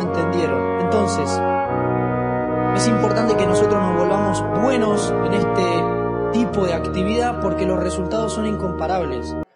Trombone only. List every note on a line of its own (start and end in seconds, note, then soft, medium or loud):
0.06 1.25 A#3 medium
1.26 1.67 C#4 medium
1.66 2.46 B3 medium
2.47 3.29 B3 medium
3.27 4.50 G#3 medium
4.48 4.88 B3 medium
4.89 5.93 A#3 medium
6.10 6.50 F3 medium
6.52 9.37 D#3 medium